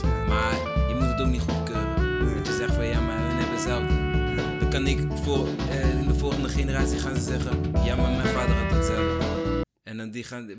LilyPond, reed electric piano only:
<<
  \new Staff \with { instrumentName = "Reed electric piano" } { \time 4/4 \key e \minor \tempo 4 = 124 r1 | r1 | r2 r8 a''8 \tuplet 3/2 { fis''4 e''8 } | r1 |
r1 | }
  \new Staff \with { instrumentName = "Reed electric piano" } { \time 4/4 \key e \minor <e a c' c''>8 <e a c' a'>8 <e a c' a'>8 <e a c' a'>8 <e a c' b'>8 <e a c' a'>8 <e a c' a'>8 <e a c' a'>8 | <d fis b fis'>8 <d fis b fis'>8 <d fis b fis'>8 <d fis b e'>8 <d fis b fis'>8 <d fis b fis'>8 <d fis b fis'>8 <d fis b fis'>8 | <d fis a fis'>8 <d fis a fis'>8 <d fis a a'>8 <d fis a fis'>8 <d fis a fis'>8 <d fis a e'>8 <d fis a fis'>8 <d fis a fis'>8 | <d fis a fis'>8 <d fis a fis'>8 <d fis a fis'>8 <d fis a fis'>8 <d fis a fis'>8 <d fis a fis'>8 <d fis a fis'>8 <d fis a fis'>8 |
<g b e'>8 <g b e'>8 <g b e'>8 <g b e'>8 <g b e'>8 <g b e'>8 <g b e'>8 <g b d'>8 | }
>>